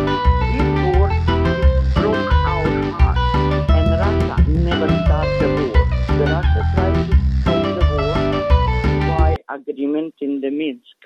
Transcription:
Already playing: fingered electric bass G1, transistor combo organ B3 D4 G4
0.07 clean electric guitar B4, high timbale, short guiro
0.25 fingered electric bass B1, bombo low, high conga, high timbale, long guiro
0.41 clean electric guitar A4
0.59 fingered electric bass D2, transistor combo organ B3 D4 G4, bombo rim, high conga, high timbale, low timbale, short guiro
0.76 clean electric guitar G4, high timbale, short guiro
0.93 fingered electric bass E1, bombo low, high conga, high timbale, long guiro
1.10 clean electric guitar A4
1.28 transistor combo organ B3 E4 G4, clean electric guitar B4, bombo rim, high conga, high timbale, short guiro
1.45 clean electric guitar C5, low conga, high timbale, short guiro
1.62 fingered electric bass C2, bombo low, high conga, high timbale, long guiro
1.96 fingered electric bass G2, transistor combo organ C4 E4 G4, clean electric guitar D5, bombo rim, high conga, low conga, high timbale, short guiro
2.13 clean electric guitar C5, high timbale, short guiro
2.30 fingered electric bass G1, clean electric guitar B4, bombo low, high conga, high timbale, long guiro
2.47 clean electric guitar A4
2.65 transistor combo organ B3 D4 G4, bombo rim, high conga, high timbale, short guiro
2.83 high timbale, short guiro
2.99 fingered electric bass B1, clean electric guitar G4, bombo low, high conga, high timbale, long guiro
3.16 clean electric guitar B4
3.34 fingered electric bass D2, transistor combo organ B3 D4 G4, bombo rim, high conga, high timbale, low timbale, short guiro
3.51 clean electric guitar D5, high timbale, short guiro
3.68 fingered electric bass E1, clean electric guitar E5, bombo low, high conga, high timbale, long guiro
3.86 high conga
4.02 transistor combo organ B3 E4 G4, bombo rim, high conga, high timbale, short guiro
4.20 high conga, high timbale, short guiro
4.37 fingered electric bass C2, bombo low, low conga, high timbale, long guiro
4.55 low conga
4.71 fingered electric bass G2, transistor combo organ C4 E4 G4, clean electric guitar F#5, bombo rim, high timbale, low timbale, short guiro
4.88 clean electric guitar E5, low conga, high timbale, short guiro
5.06 fingered electric bass G1, clean electric guitar D5, bombo low, high conga, high timbale, long guiro
5.23 clean electric guitar C5
5.40 transistor combo organ B3 D4 G4, bombo rim, high conga, high timbale, short guiro
5.57 high timbale, short guiro
5.74 fingered electric bass B1, clean electric guitar B4, bombo low, high conga, high timbale, long guiro
5.92 clean electric guitar D5
6.09 fingered electric bass D2, transistor combo organ B3 D4 G4, bombo rim, high conga, high timbale, low timbale, short guiro
6.26 clean electric guitar F#5, high timbale, short guiro
6.43 fingered electric bass E1, clean electric guitar G5, bombo low, high conga, high timbale, long guiro
6.60 bombo rim
6.77 transistor combo organ B3 E4 G4, bombo rim, high conga, high timbale, short guiro
6.95 low conga, high timbale, short guiro
7.12 fingered electric bass C2, bombo low, high conga, high timbale, long guiro
7.46 fingered electric bass G2, transistor combo organ C4 E4 G4, clean electric guitar E5, bombo rim, high conga, low conga, high timbale, low timbale, short guiro
7.63 clean electric guitar D5, high timbale, short guiro
7.81 fingered electric bass G1, clean electric guitar D5, bombo low, high conga, high timbale, long guiro
7.98 clean electric guitar E5, bombo rim
8.15 transistor combo organ B3 D4 G4, bombo rim, high conga, high timbale, short guiro
8.32 clean electric guitar D5, high timbale, short guiro
8.50 fingered electric bass B1, clean electric guitar B4, bombo low, high conga, high timbale, long guiro
8.68 clean electric guitar A4
8.84 fingered electric bass D2, transistor combo organ B3 D4 G4, bombo rim, high conga, high timbale, low timbale, short guiro
9.01 clean electric guitar G4, high timbale, short guiro
9.18 fingered electric bass E1, bombo low, high conga, high timbale, long guiro

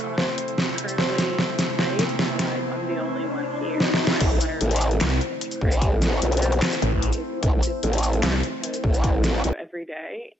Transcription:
Already playing: ambient pad C3 A3 E4 C5, riser
0.18 grand piano C4 C5, snare
0.38 closed hi-hat
0.48 closed hi-hat
0.58 snare
0.78 closed hi-hat
0.88 shaker
0.98 grand piano C4 C5, ambient pad C5, snare
1.18 snare, closed hi-hat
1.39 snare
1.59 snare, closed hi-hat, shaker
1.79 grand piano C4 C5, snare
1.99 snare, closed hi-hat
2.09 closed hi-hat
2.19 snare
2.39 snare, closed hi-hat
3.80 snare
3.94 snare
4.07 snare
4.20 wobble bass A1, ambient pad A3 C4 E4 C5, kick, closed hi-hat, crash
4.41 closed hi-hat, shaker
4.61 wobble bass A1, closed hi-hat
4.71 closed hi-hat
4.76 closed hi-hat
4.81 closed hi-hat, shaker
4.91 closed hi-hat
5.01 detuned saw bass C2, snare, clap, closed hi-hat
5.21 closed hi-hat
5.41 closed hi-hat
5.51 closed hi-hat, shaker
5.61 wobble bass A1, kick
5.72 shaker
5.82 kick, closed hi-hat
6.02 snare, closed hi-hat, shaker
6.22 wobble bass B1, closed hi-hat
6.32 closed hi-hat
6.37 closed hi-hat
6.42 closed hi-hat, shaker
6.52 closed hi-hat
6.62 snare, clap, closed hi-hat
6.72 shaker
6.82 detuned saw bass A1, closed hi-hat
6.92 kick
7.02 closed hi-hat
7.13 closed hi-hat, shaker
7.43 wobble bass A1, kick, closed hi-hat
7.63 closed hi-hat, shaker
7.83 wobble bass A1, closed hi-hat
7.93 closed hi-hat
7.98 closed hi-hat
8.03 closed hi-hat, shaker
8.13 closed hi-hat
8.23 detuned saw bass C2, snare, clap, closed hi-hat
8.43 closed hi-hat
8.64 closed hi-hat
8.74 closed hi-hat, shaker
8.84 wobble bass A1, kick
8.94 shaker
9.04 kick, closed hi-hat
9.24 snare, closed hi-hat, shaker
9.44 wobble bass B1, closed hi-hat

